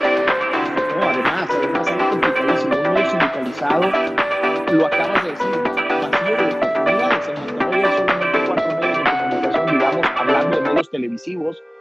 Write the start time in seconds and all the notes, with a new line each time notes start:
Already playing: D3 C4 E4, downlifter
0.03 C4 D4 E4 G4 D5, open hi-hat, tambourine, shaker
0.16 C2, muted clean electric guitar stroke, closed hi-hat, shaker
0.27 D2 C5, muted clean electric guitar stroke, kick, clap, tambourine, shaker
0.40 C4 E4 G4 D5, closed hi-hat, shaker
0.53 C2 C4 D4 E4 F#4 G4 D5, open hi-hat, tambourine, shaker
0.65 muted clean electric guitar stroke, closed hi-hat, shaker
0.76 B1 C5, muted clean electric guitar stroke, kick, tambourine, shaker
0.89 muted clean electric guitar stroke, closed hi-hat, shaker
1.01 C2 C4 E4 G4 D5, open hi-hat, shaker
1.14 C4 E4 G4 D5, closed hi-hat, shaker
1.26 muted clean electric guitar stroke, kick, clap, tambourine, shaker
1.38 D2, muted clean electric guitar stroke, closed hi-hat, shaker
1.49 D2 B4, open hi-hat, tambourine, shaker
1.62 C#2, muted clean electric guitar stroke, closed hi-hat, shaker
1.75 C2 C4 D4 E4 G4, muted clean electric guitar stroke, kick, tambourine, shaker
1.87 C4 E4 G4 D5, closed hi-hat, shaker
1.99 C4 D4 E4 G4 D5, open hi-hat, tambourine, shaker
2.11 C2, muted clean electric guitar stroke, closed hi-hat, shaker
2.22 G1 C5, muted clean electric guitar stroke, kick, clap, tambourine, shaker
2.35 C4 E4 G4 D5, closed hi-hat, shaker
2.48 C2 C4 D4 E4 G4 D5, open hi-hat, tambourine, shaker
2.60 muted clean electric guitar stroke, closed hi-hat, shaker
2.71 B1 D5, muted clean electric guitar stroke, kick, tambourine, shaker
2.84 C4 D4 E4 G4, muted clean electric guitar stroke, closed hi-hat, shaker
2.95 B1 C4 E4 G4 D5 E5, open hi-hat, tambourine, shaker
3.09 C4 E4 G4 D5, closed hi-hat, shaker
3.21 C2, muted clean electric guitar stroke, kick, clap, tambourine, shaker
3.33 muted clean electric guitar stroke, closed hi-hat, shaker
3.46 G#1, open hi-hat, tambourine, shaker
3.58 muted clean electric guitar stroke, closed hi-hat, shaker
3.70 G1 E3 B3 D4 E4 G4, muted clean electric guitar stroke, kick, tambourine, shaker
3.82 B3 E4 G4 D5, closed hi-hat, shaker
3.93 B3 D4 E4 G4 D5 E5, open hi-hat, tambourine, shaker
4.06 G1, muted clean electric guitar stroke, closed hi-hat, shaker
4.18 A1 D5, muted clean electric guitar stroke, kick, clap, tambourine, shaker
4.31 B3 E4 G4 D5, closed hi-hat, shaker
4.43 G1 B3 D4 E4 G4 D5, open hi-hat, tambourine, shaker
4.55 muted clean electric guitar stroke, closed hi-hat, shaker
4.67 E1 D5, muted clean electric guitar stroke, kick, tambourine, shaker
4.80 muted clean electric guitar stroke, closed hi-hat, shaker
4.92 G1 B3 E4 G4 D5, open hi-hat, tambourine, shaker
5.04 B3 E4 G4 D5, closed hi-hat, shaker
5.16 muted clean electric guitar stroke, kick, clap, tambourine, shaker
5.28 A1, muted clean electric guitar stroke, closed hi-hat, shaker
5.40 A1 B4, open hi-hat, tambourine, shaker
5.53 G#1, muted clean electric guitar stroke, closed hi-hat, shaker
5.65 G1 B3 D4 E4 G4 A4, muted clean electric guitar stroke, kick, tambourine, shaker
5.77 B3 E4 G4 D5, closed hi-hat, shaker
5.89 B3 D4 E4 G4 D5, open hi-hat, tambourine, shaker
6.02 G1, muted clean electric guitar stroke, closed hi-hat, shaker
6.13 E1 D5, muted clean electric guitar stroke, kick, clap, tambourine, shaker
6.26 B3 E4 G4 D5, closed hi-hat, shaker
6.38 B1 B3 D4 E4 G4 D5, open hi-hat, tambourine, shaker
6.50 muted clean electric guitar stroke, closed hi-hat, shaker
6.62 G1 E5, muted clean electric guitar stroke, kick, tambourine, shaker
6.75 B3 D4 E4 G4, muted clean electric guitar stroke, closed hi-hat, shaker
6.86 G1 B3 E4 G4 D5, open hi-hat, tambourine, shaker
6.99 B3 E4 G4 D5, closed hi-hat, shaker
7.11 A1, muted clean electric guitar stroke, kick, clap, tambourine, shaker
7.24 muted clean electric guitar stroke, closed hi-hat, shaker
7.36 C#2, open hi-hat, tambourine, shaker
7.48 muted clean electric guitar stroke, closed hi-hat, shaker
7.60 C2 D3 C4 D4 E4 G4, muted clean electric guitar stroke, kick, tambourine, shaker
7.72 C4 E4 G4 D5, closed hi-hat, shaker
7.83 C4 D4 E4 G4 D5, open hi-hat, tambourine, shaker
7.97 C2, muted clean electric guitar stroke, closed hi-hat, shaker
8.09 D2, muted clean electric guitar stroke, kick, clap, tambourine, shaker
8.21 C4 E4 G4 D5, closed hi-hat, shaker
8.33 C2 C4 D4 E4 G4 A4 D5, open hi-hat, tambourine, shaker
8.45 muted clean electric guitar stroke, closed hi-hat, shaker
8.57 B1 E5, muted clean electric guitar stroke, kick, tambourine, shaker
8.70 muted clean electric guitar stroke, closed hi-hat, shaker
8.82 C2 C4 E4 G4 D5, open hi-hat, shaker
8.94 C4 E4 G4 D5, closed hi-hat, shaker
9.05 F#5, muted clean electric guitar stroke, kick, clap, tambourine, shaker
9.19 D2, muted clean electric guitar stroke, closed hi-hat, shaker
9.31 D2, open hi-hat, tambourine, shaker
9.43 C#2, muted clean electric guitar stroke, closed hi-hat, shaker
9.54 C2 C4 D4 E4 G4 E5, muted clean electric guitar stroke, kick, tambourine, shaker
9.67 C4 E4 G4 D5, closed hi-hat, shaker
9.79 C4 D4 E4 G4 D5, open hi-hat, tambourine, shaker
9.92 C2, muted clean electric guitar stroke, closed hi-hat, shaker
10.04 G1, muted clean electric guitar stroke, kick, clap, tambourine, shaker
10.16 C4 E4 G4 D5, closed hi-hat, shaker
10.27 C2 C4 D4 E4 G4 A4 D5, open hi-hat, tambourine, shaker
10.41 muted clean electric guitar stroke, closed hi-hat, shaker
10.52 B1 C5, muted clean electric guitar stroke, kick, tambourine, shaker
10.65 C4 D4 E4 A4, muted clean electric guitar stroke, closed hi-hat, shaker
10.76 B1 C4 E4 E5, open hi-hat, shaker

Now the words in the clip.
no, además, además, algo complicadísimo, un medio sindicalizado, lo acabas de decir, vacío de oportunidades. En Monterrey hay solamente cuatro medios de comunicación, digamos, hablando de medios televisivos,